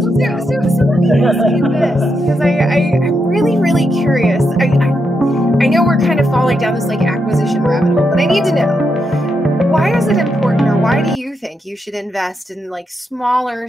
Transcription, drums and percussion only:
0.16 closed hi-hat medium
0.48 closed hi-hat medium
0.65 closed hi-hat medium
0.81 closed hi-hat medium
1.13 closed hi-hat medium
1.30 closed hi-hat soft
1.46 closed hi-hat medium
1.79 closed hi-hat medium
1.95 closed hi-hat soft
2.11 closed hi-hat medium
2.28 closed hi-hat soft
2.52 closed hi-hat medium
2.60 closed hi-hat soft
2.76 closed hi-hat medium
3.09 closed hi-hat medium
3.25 closed hi-hat soft
3.42 closed hi-hat medium
3.74 closed hi-hat medium
3.91 closed hi-hat soft
4.07 closed hi-hat medium
4.40 closed hi-hat medium
4.56 closed hi-hat soft
4.72 closed hi-hat medium
4.89 closed hi-hat soft
5.05 closed hi-hat medium
5.21 closed hi-hat soft
5.37 closed hi-hat medium
5.54 closed hi-hat soft
5.70 closed hi-hat medium
5.86 closed hi-hat soft
6.03 closed hi-hat medium
6.19 closed hi-hat soft
6.35 closed hi-hat medium
6.41 closed hi-hat medium
6.46 closed hi-hat soft
6.52 closed hi-hat soft
6.57 closed hi-hat soft
6.62 closed hi-hat soft
6.68 closed hi-hat medium
7.00 closed hi-hat medium
7.17 closed hi-hat soft
7.33 closed hi-hat medium
7.49 closed hi-hat soft
7.66 closed hi-hat medium
7.82 closed hi-hat soft
7.98 closed hi-hat medium
8.31 closed hi-hat medium
8.47 closed hi-hat soft
8.64 closed hi-hat medium
8.96 closed hi-hat medium
9.12 closed hi-hat soft
9.29 closed hi-hat medium
9.61 closed hi-hat medium
9.78 closed hi-hat soft
9.94 closed hi-hat medium
10.10 closed hi-hat soft
10.14 closed hi-hat soft
10.18 closed hi-hat soft
10.22 closed hi-hat soft
10.27 closed hi-hat medium
10.31 closed hi-hat soft
10.35 closed hi-hat soft
10.39 closed hi-hat soft
10.43 closed hi-hat soft
10.59 closed hi-hat medium
10.92 closed hi-hat medium
11.08 closed hi-hat soft

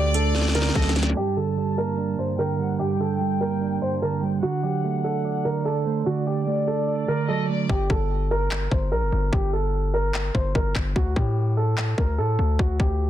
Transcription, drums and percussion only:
0.14 closed hi-hat loud
0.35 snare medium
0.41 snare medium
0.48 snare medium
0.55 snare medium
0.55 closed hi-hat medium
0.62 snare medium
0.69 snare medium
0.75 kick loud
0.75 snare medium
0.75 closed hi-hat soft
0.82 snare medium
0.82 closed hi-hat soft
0.89 snare loud
0.89 closed hi-hat medium
0.96 snare medium
0.96 closed hi-hat medium
1.03 snare loud
1.03 closed hi-hat medium
1.10 snare loud
1.10 closed hi-hat medium
1.37 closed hi-hat medium
1.57 closed hi-hat medium
1.98 closed hi-hat medium
2.18 closed hi-hat medium
2.39 closed hi-hat medium
2.59 closed hi-hat soft
2.64 closed hi-hat soft
2.69 closed hi-hat medium
2.75 closed hi-hat medium
2.79 closed hi-hat medium
3.00 closed hi-hat medium
3.07 closed hi-hat medium
3.14 closed hi-hat soft
3.20 closed hi-hat medium
3.41 closed hi-hat medium
3.82 closed hi-hat soft
3.88 closed hi-hat medium
3.95 closed hi-hat medium
4.02 closed hi-hat medium
4.23 closed hi-hat medium
4.43 closed hi-hat medium
4.63 closed hi-hat medium
4.84 closed hi-hat medium
5.25 closed hi-hat medium
5.45 closed hi-hat medium
5.66 closed hi-hat medium
5.86 closed hi-hat soft
5.91 closed hi-hat soft
5.96 closed hi-hat medium
6.01 closed hi-hat medium
6.06 closed hi-hat medium
6.27 closed hi-hat soft
6.32 closed hi-hat medium
6.37 closed hi-hat medium
6.42 closed hi-hat medium
6.47 closed hi-hat medium
6.68 closed hi-hat medium
7.69 kick loud
7.90 kick medium
8.51 clap loud
8.71 kick loud
9.33 kick loud
10.14 clap loud
10.35 kick medium
10.55 kick medium
10.75 kick loud
10.75 clap loud
10.96 kick loud
11.16 kick medium
11.78 clap loud
11.98 kick loud
12.59 kick loud
12.80 kick loud

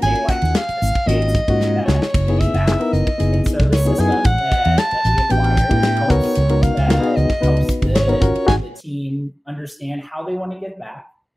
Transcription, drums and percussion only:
0.02 hi-hat pedal medium
0.02 ride medium
0.15 ride medium
0.28 kick medium
0.28 hi-hat pedal medium
0.42 ride medium
0.55 snare loud
0.55 hi-hat pedal medium
0.55 ride medium
0.69 ride medium
0.82 hi-hat pedal medium
0.95 kick medium
0.95 ride medium
1.08 hi-hat pedal medium
1.08 ride medium
1.22 ride medium
1.34 kick medium
1.34 hi-hat pedal medium
1.48 kick medium
1.48 ride medium
1.61 snare medium
1.61 hi-hat pedal medium
1.88 snare medium
1.88 hi-hat pedal medium
2.02 snare medium
2.14 kick loud
2.14 hi-hat pedal medium
2.14 crash medium
2.14 ride medium
2.28 ride medium
2.41 kick medium
2.41 hi-hat pedal medium
2.54 snare soft
2.54 ride medium
2.67 snare loud
2.67 hi-hat pedal medium
2.67 ride medium
2.81 ride medium
2.93 hi-hat pedal medium
3.07 kick medium
3.07 ride medium
3.20 hi-hat pedal medium
3.20 ride medium
3.33 ride medium
3.46 kick medium
3.46 hi-hat pedal medium
3.60 kick medium
3.60 snare soft
3.60 ride medium
3.72 snare loud
3.72 hi-hat pedal medium
3.72 ride medium
3.86 ride medium
3.99 hi-hat pedal medium
4.12 ride medium
4.24 kick loud
4.24 hi-hat pedal medium
4.24 ride medium
4.38 ride medium
4.51 kick medium
4.51 hi-hat pedal medium
4.65 ride medium
4.78 snare loud
4.78 hi-hat pedal medium
4.78 ride medium
4.91 ride medium
5.04 hi-hat pedal medium
5.18 kick medium
5.18 snare soft
5.18 ride medium
5.30 hi-hat pedal medium
5.30 ride medium
5.44 ride medium
5.57 kick medium
5.57 hi-hat pedal medium
5.71 kick medium
5.71 ride medium
5.83 snare loud
5.83 hi-hat pedal medium
5.83 ride medium
5.97 ride medium
6.09 kick medium
6.09 snare soft
6.09 hi-hat pedal medium
6.23 snare soft
6.23 ride medium
6.35 hi-hat pedal medium
6.35 ride medium
6.49 ride medium
6.62 kick medium
6.62 hi-hat pedal medium
6.77 snare soft
6.77 ride medium
6.90 snare loud
6.90 hi-hat pedal medium
6.90 ride medium
7.03 ride medium
7.17 hi-hat pedal medium
7.30 kick medium
7.30 snare soft
7.30 ride soft
7.43 hi-hat pedal medium
7.43 ride medium
7.57 ride medium
7.69 kick medium
7.69 hi-hat pedal medium
7.82 kick medium
7.82 ride medium
7.95 snare loud
7.95 hi-hat pedal medium
7.95 ride medium
8.09 ride medium
8.22 kick loud
8.22 hi-hat pedal medium
8.35 ride medium
8.48 kick medium
8.48 snare medium

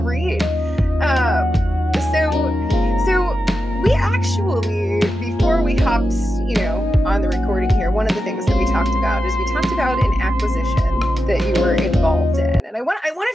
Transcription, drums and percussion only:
0.40 snare medium
0.40 closed hi-hat medium
0.78 kick medium
1.16 closed hi-hat medium
1.54 kick medium
1.54 closed hi-hat medium
1.94 snare loud
1.94 closed hi-hat medium
2.32 closed hi-hat medium
2.70 closed hi-hat medium
3.47 snare loud
3.47 closed hi-hat medium
3.86 kick medium
4.24 closed hi-hat medium
4.63 closed hi-hat medium
5.01 snare loud
5.01 closed hi-hat medium
5.40 kick medium
5.40 closed hi-hat medium
5.78 kick loud
5.78 closed hi-hat medium
6.55 snare loud
6.55 closed hi-hat medium
6.94 kick medium
7.32 closed hi-hat medium
7.70 kick loud
7.70 closed hi-hat medium
8.09 snare loud
8.09 closed hi-hat medium
8.47 kick loud
8.47 closed hi-hat medium
8.86 closed hi-hat medium
9.63 snare loud
9.63 closed hi-hat medium
10.01 kick medium
10.40 closed hi-hat medium
10.77 kick loud
10.77 closed hi-hat medium
11.02 cross-stick medium
11.17 closed hi-hat medium
11.40 snare medium
11.55 snare medium
11.55 closed hi-hat medium
11.78 snare medium
11.94 kick loud
11.94 closed hi-hat medium
12.54 kick medium

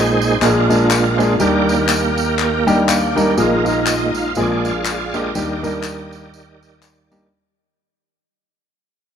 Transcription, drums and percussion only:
0.22 tambourine medium
0.42 clap medium
0.42 tambourine medium
0.70 tambourine medium
0.90 clap loud
0.90 tambourine loud
1.20 tambourine medium
1.40 tambourine medium
1.69 tambourine medium
1.89 clap loud
1.89 tambourine medium
2.18 tambourine medium
2.39 clap medium
2.39 tambourine medium
2.68 tambourine medium
2.89 clap loud
2.89 tambourine loud
3.18 tambourine medium
3.38 tambourine medium
3.66 tambourine soft
3.86 clap loud
3.86 tambourine loud
4.15 tambourine medium
4.35 tambourine medium
4.65 tambourine soft
4.85 clap loud
4.85 tambourine loud
5.14 tambourine medium
5.35 tambourine medium
5.64 tambourine medium
5.83 clap medium
5.83 tambourine loud
6.12 tambourine medium
6.34 tambourine medium
6.63 tambourine medium
6.82 clap loud
6.82 tambourine loud
7.12 tambourine medium

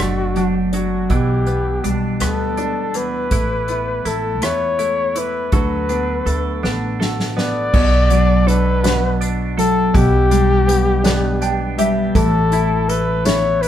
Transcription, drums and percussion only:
0.00 cross-stick loud
0.36 closed hi-hat soft
0.73 closed hi-hat medium
1.10 kick medium
1.10 closed hi-hat medium
1.46 closed hi-hat soft
1.84 closed hi-hat medium
2.20 cross-stick loud
2.20 closed hi-hat medium
2.57 closed hi-hat soft
2.94 closed hi-hat medium
3.31 kick medium
3.31 closed hi-hat medium
3.68 closed hi-hat soft
4.05 closed hi-hat medium
4.42 cross-stick loud
4.42 closed hi-hat medium
4.79 closed hi-hat soft
5.16 closed hi-hat medium
5.52 kick loud
5.52 closed hi-hat medium
5.89 closed hi-hat soft
6.27 closed hi-hat medium
6.64 snare medium
7.01 snare medium
7.20 snare medium
7.38 snare medium
7.74 kick loud
7.74 crash loud
8.10 closed hi-hat medium
8.48 closed hi-hat medium
8.84 snare loud
8.84 closed hi-hat loud
9.21 closed hi-hat medium
9.59 closed hi-hat medium
9.95 kick loud
9.95 closed hi-hat medium
10.31 closed hi-hat medium
10.69 closed hi-hat medium
11.04 snare loud
11.04 closed hi-hat medium
11.42 closed hi-hat medium
11.78 closed hi-hat medium
12.15 kick loud
12.15 closed hi-hat medium
12.52 closed hi-hat medium
12.89 closed hi-hat medium
13.25 snare loud
13.25 closed hi-hat loud
13.63 closed hi-hat medium

